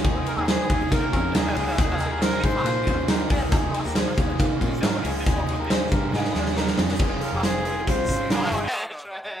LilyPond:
<<
  \new Staff \with { instrumentName = "Trumpet" } { \time 4/4 \key ees \mixolydian \tempo 4 = 138 r8 bes'16 aes'16 aes'4 bes'4 aes'4 | aes'4 bes'8 c''2 r8 | r1 | r1 |
r8 bes'16 aes'16 aes'4 c''4 aes'8 aes'8 | }
  \new Staff \with { instrumentName = "Clean electric guitar" } { \time 4/4 \key ees \mixolydian <ees' aes'>8. <g' bes'>16 <aes' c''>8 <f' aes'>8 <bes f'>8 <des' f'>8 <ees' bes'>8 <f' aes'>8 | <ees' aes'>8. <g' bes'>16 <aes' c''>8 <f' aes'>8 <bes f'>8 <des' f'>8 <ees' bes'>8 <f' aes'>8 | <ees' aes'>8. <g' bes'>16 <aes' c''>8 <f' aes'>8 <bes f'>8 <des' f'>8 <ees' bes'>8 <f' aes'>8 | <ees' aes'>8. <g' bes'>16 <aes' c''>8 <g' bes'>8 <ees' aes'>8 <f' aes'>8 <ees' bes'>8 <f' aes'>8 |
<f' aes'>8. <g' bes'>16 <aes' c''>8 <f' aes'>8 <c' f'>8 <des' f'>8 <f' bes'>8 <f' aes'>8 | }
  \new Staff \with { instrumentName = "Overdriven electric guitar" } { \time 4/4 \key ees \mixolydian <ees bes ees' aes'>8 <bes ees' aes'>8 <ees bes ees' aes'>8 <bes ees' aes'>8 <ees bes ees' aes'>8 <bes ees' aes'>8 <ees bes ees' aes'>8 <bes ees' aes'>8 | <ees bes ees' aes'>8 <bes ees' aes'>8 <ees bes ees' aes'>8 <bes ees' aes'>8 <ees bes ees' aes'>8 <bes ees' aes'>8 <ees bes ees' aes'>8 <bes ees' aes'>8 | <ees bes ees' aes'>8 <bes ees' aes'>8 <ees bes ees' aes'>8 <bes ees' aes'>8 <ees bes ees' aes'>8 <bes ees' aes'>8 <ees bes ees' aes'>8 <bes ees' aes'>8 | <ees bes ees' aes'>8 <bes ees' aes'>8 <ees bes ees' aes'>8 <bes ees' aes'>8 <ees bes ees' aes'>8 <bes ees' aes'>8 <ees bes ees' aes'>8 <f aes c' aes'>8 |
<f, c f aes c' f'>8 <f aes c' f'>8 <f, c f aes c' f'>8 <f aes c' f'>8 <f aes c' f'>8 <f aes c' f'>8 <f, c f aes c' f'>8 <f aes c' f'>8 | }
  \new Staff \with { instrumentName = "Picked electric bass" } { \clef bass \time 4/4 \key ees \mixolydian ees,8 r16 ees,8 r16 ees,8 ees8 f,8 ees,8 des,8 | ees,4. aes,8 bes,8 ees,4 des,8 | ees,8 r16 ees,8 r16 ees,8 ees8 bes,8 aes,8 des,8 | ees,4. g,8 aes,8 ees,4 f,8 |
f,,8 r16 f,,4~ f,,16 c,8 aes,,4 g,,8 | }
  \new DrumStaff \with { instrumentName = "Drums" } \drummode { \time 4/4 <bd cymr>8 cymr8 <cymr sn>8 <bd cymr>8 <bd cymr>8 <bd cymr>8 <cymr sn>8 <hho cymr>8 | <hhp bd cymr>8 cymr8 <cymr sn>8 <bd cymr>8 cymr8 <bd cymr>8 <cymr sn>8 <hho bd cymr>8 | <hhp bd cymr>8 cymr8 <cymr sn>8 <bd cymr>8 <bd cymr>8 <bd cymr>8 <cymr sn>8 <hho cymr>8 | <hhp bd cymr>8 cymr8 <cymr sn>8 <bd cymr>8 sn16 sn16 sn16 sn16 sn16 sn16 sn16 sn16 |
<cymc bd>8 hh8 <hh sn>8 hh8 <hh bd>8 <hh bd>8 <hh sn>8 hh8 | }
>>